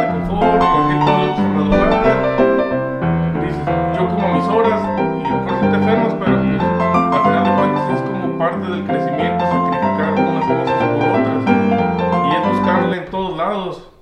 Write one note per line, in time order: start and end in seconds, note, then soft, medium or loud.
0.09 0.37 F2 medium
0.41 0.59 F3 medium
0.41 0.59 A3 soft
0.41 0.60 C4 medium
0.41 0.60 A4 medium
0.41 0.60 C5 medium
0.41 0.61 F5 loud
0.61 0.98 F#5 medium
0.61 0.98 A5 medium
0.61 1.00 C6 loud
0.74 1.02 D3 medium
1.01 1.07 A#5 medium
1.06 1.25 F#3 medium
1.06 1.24 A3 medium
1.06 1.25 D4 medium
1.06 1.26 D5 medium
1.06 1.24 F#5 medium
1.06 1.26 A5 loud
1.26 1.39 F#5 medium
1.38 1.66 G2 medium
1.71 1.89 F3 soft
1.71 1.89 B3 medium
1.71 1.90 D4 medium
1.71 1.90 G4 medium
1.71 1.91 B4 medium
1.71 1.92 D5 loud
1.91 2.04 G5 medium
1.91 1.93 A5 loud
2.04 2.32 C3 medium
2.04 2.23 A#4 medium
2.04 2.23 C5 medium
2.04 2.24 E5 medium
2.23 2.37 D5 medium
2.38 2.55 G3 medium
2.38 2.56 A#3 soft
2.38 2.56 C4 medium
2.38 2.56 E4 medium
2.38 2.56 G4 medium
2.38 2.57 C5 medium
2.58 2.70 D5 medium
2.71 2.98 C3 medium
2.71 3.64 E4 soft
2.71 3.64 G4 soft
2.71 3.66 C5 medium
3.01 3.26 E2 medium
3.01 3.26 E3 medium
3.35 3.59 D2 medium
3.35 3.59 D3 medium
3.67 3.91 E2 medium
3.67 3.91 E3 medium
3.67 3.92 C5 medium
3.67 3.93 F5 medium
3.94 4.00 E5 medium
4.00 4.28 F2 medium
4.00 4.19 A3 soft
4.00 4.19 A4 soft
4.00 4.20 F5 medium
4.20 4.32 C5 medium
4.20 4.32 A5 medium
4.32 4.50 F3 soft
4.32 4.50 A3 soft
4.32 4.50 C4 soft
4.32 4.51 F5 medium
4.32 4.51 C6 medium
4.52 4.64 C5 soft
4.52 4.65 A5 medium
4.64 4.92 G2 medium
4.64 4.84 E5 medium
4.64 4.84 A#5 medium
4.84 4.97 C5 medium
4.84 4.97 A5 medium
4.97 5.15 E3 soft
4.97 5.15 G3 soft
4.97 5.16 C4 soft
4.97 5.22 A#4 medium
4.97 5.23 G5 medium
5.25 5.30 A#5 medium
5.30 5.56 C2 medium
5.30 5.56 C3 medium
5.30 5.49 A#4 soft
5.30 5.50 G5 medium
5.49 5.61 C5 medium
5.49 5.62 A5 medium
5.61 5.88 G1 medium
5.61 5.88 G2 medium
5.61 5.81 A#4 medium
5.61 5.81 G5 medium
5.82 5.94 A#4 medium
5.82 5.95 G5 medium
5.94 6.13 E3 soft
5.94 6.13 A#3 soft
5.94 6.12 D4 soft
5.94 6.26 G4 soft
5.94 6.27 E5 medium
6.26 6.53 C2 medium
6.26 6.53 C3 medium
6.59 6.87 F2 medium
6.59 6.78 A3 soft
6.59 6.79 C5 medium
6.59 6.79 A5 medium
6.80 6.92 E5 medium
6.80 6.92 C6 medium
6.93 7.11 F3 soft
6.93 7.12 A3 medium
6.93 7.11 C4 medium
6.93 7.12 F5 medium
6.93 7.13 D6 loud
7.12 7.25 E5 medium
7.12 7.25 C6 loud
7.24 7.52 G2 medium
7.24 7.44 B3 soft
7.24 7.43 B4 medium
7.24 7.44 F5 medium
7.45 7.57 C5 medium
7.45 7.57 A5 medium
7.57 7.75 D3 medium
7.57 7.75 G3 soft
7.57 7.75 B3 medium
7.57 7.76 D5 medium
7.57 7.77 B5 medium
7.76 7.89 C5 medium
7.76 7.89 A5 medium
7.89 8.17 C3 medium
7.89 8.09 E4 soft
7.89 8.83 C5 soft
7.89 8.87 G5 medium
8.22 8.40 E3 soft
8.22 8.40 G3 soft
8.22 8.41 C4 soft
8.55 8.82 G2 soft
8.88 9.05 E3 soft
8.88 9.06 G3 soft
8.88 9.06 C4 soft
8.88 9.12 C5 medium
8.88 9.14 F5 medium
9.13 9.19 E5 medium
9.19 9.47 F2 medium
9.19 9.38 A3 soft
9.19 9.38 A4 medium
9.19 9.39 F5 medium
9.39 9.51 C5 medium
9.39 9.52 A5 medium
9.51 9.69 F3 soft
9.51 9.70 A3 soft
9.51 9.70 C4 soft
9.51 9.70 F5 medium
9.51 9.71 C6 medium
9.72 9.85 C5 medium
9.72 9.85 A5 medium
9.82 10.11 G2 medium
9.82 10.03 E5 medium
9.82 10.03 A#5 medium
10.03 10.16 C5 soft
10.03 10.16 A5 medium
10.16 10.34 E3 soft
10.16 10.34 G3 medium
10.16 10.35 C4 medium
10.16 10.41 A#4 medium
10.16 10.43 G5 medium
10.41 10.49 A#5 medium
10.47 10.74 C3 medium
10.47 10.75 E4 medium
10.47 10.68 A#4 medium
10.47 10.68 G5 medium
10.67 10.81 C5 medium
10.67 10.81 A5 medium
10.80 11.07 A#2 medium
10.80 11.08 D4 medium
10.80 11.00 A#4 medium
10.80 10.99 G5 medium
11.01 11.14 A#4 medium
11.01 11.14 G5 medium
11.14 11.40 A2 medium
11.14 11.41 C4 medium
11.14 11.45 G4 medium
11.14 11.47 E5 medium
11.46 11.73 G2 medium
11.46 11.74 A#3 medium
11.46 11.72 A#4 medium
11.46 11.73 G5 loud
11.71 11.79 F5 medium
11.78 12.06 F2 medium
11.78 11.97 A3 soft
11.78 11.97 A#4 medium
11.78 11.99 G5 medium
11.99 12.11 C5 medium
11.99 12.12 A5 medium
12.12 12.30 F3 soft
12.12 12.30 A3 soft
12.12 12.30 F4 soft
12.12 12.31 F5 medium
12.12 12.32 C6 medium
12.31 12.44 C5 medium
12.31 12.44 A5 medium
12.43 12.72 G2 medium
12.43 12.63 B3 soft
12.43 12.63 D5 medium
12.43 12.64 B5 medium
12.64 12.76 C5 medium
12.64 12.77 A5 medium
12.75 12.93 F3 soft
12.75 12.93 G3 medium
12.75 12.93 D4 soft
12.75 12.93 B4 medium
12.75 12.93 G5 medium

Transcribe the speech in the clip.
de confort, la gente no le gusta madrugar. Dices, yo como a mis horas y a lo mejor sí te enfermas, pero pues al final de cuentas es como parte del crecimiento sacrificar unas cosas por otras. Y es buscarle en todos lados.